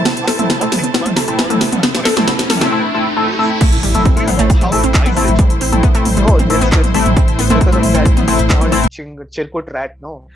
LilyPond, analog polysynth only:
\new Staff \with { instrumentName = "Analog polysynth" } { \time 4/4 \key a \minor \tempo 4 = 135 r8. <a c' e'>16 r16 <a c' e'>16 r4 r16 <a c' e'>16 r16 <a c' e'>16 r8 | r8. <a c' e'>16 r8. <a c' e'>16 <a c' e'>16 r16 <a c' e'>16 r16 <a c' e'>16 r16 <a c' e'>16 r16 | r8. <a c' e'>16 r16 <a c' e'>16 r4 <a c' e'>16 r8. <a c' e'>16 r16 | r8. <a c' e'>16 r16 <a c' e'>16 r4 <a c' e'>16 r8. <a c' e'>16 r16 |
r8. <a c' e'>16 r16 <a c' e'>16 r4 <a c' e'>16 r8. <a c' e'>16 r16 | }